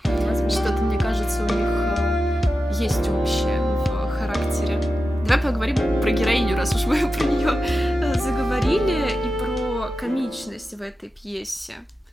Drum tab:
HH |xxxxxx|xxxxxx|xxxxxx|xxx---|
SD |---r--|---r--|---r--|------|
BD |o-o--o|o-o--o|o-o--o|o-----|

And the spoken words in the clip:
Возможно. Что-то, мне кажется, у них э, есть общее в характере. Давай поговорим про героиню, раз уж мы про нее э, заговорили, и про комичность в этой пьесе.